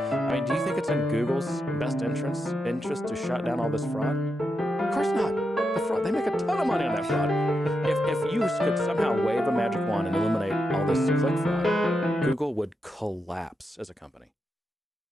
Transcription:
0.11 C#3 E5
0.31 D5
0.50 E3 C#5
0.70 A#4
0.88 D3 D5
1.27 F3
1.47 E3
1.67 D3
1.86 C3
2.07 D3
2.27 E3
2.45 F3
2.84 G3
3.04 A3
3.23 F3
3.44 E3
3.62 D3
3.82 C3
4.02 D3
4.39 E3 A4
4.59 F3 G4
4.79 G3 F4
4.99 G4
5.18 A4
5.37 A#4
5.57 A3 C#5
5.76 A#4
5.95 A4
6.14 G4
6.33 F3 A4
6.52 G4
6.71 E3 F4
6.89 E4
7.09 D3 F4
7.29 G4
7.48 A4
7.66 A#4
7.85 C5
8.04 A#4
8.22 A4
8.41 E5
8.60 F3 D5
8.79 A#4
8.98 G3 A4
9.17 G4
9.37 A3 F4
9.55 G3
9.74 F3
9.93 E3
10.13 E3 E4
10.50 E3 F4
10.70 D3 G4
10.88 C3 A4
11.08 D3
11.27 E3
11.45 F3
11.64 G#3 B4
11.84 F3
12.02 E3
12.21 D3

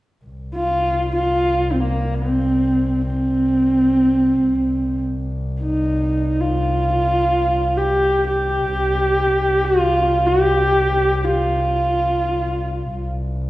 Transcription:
0.25 C2
0.55 F4
1.15 F4
1.72 C4
1.80 A#3
2.14 C4
3.06 C4
4.47 C2
5.62 D#4
6.40 F4
7.77 G4
8.27 G4
8.70 C2
9.64 F4
10.26 G4
11.24 F4
12.93 C2

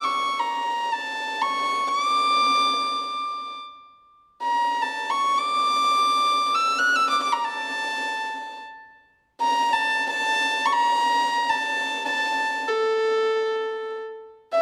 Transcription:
0.04 C#6
0.39 A#5
0.93 A5
1.42 C#6
1.88 C#6
2.00 D6
4.43 A#5
4.82 A5
5.10 C#6
5.38 D6
6.55 E6
6.79 F#6
6.96 E6
7.10 D6
7.23 D6
7.32 A#5
7.45 A5
9.42 A#5
9.73 A5
10.10 A5
10.66 C#6
10.73 A#5
11.50 A5
12.06 A5
12.68 A4
14.53 E5

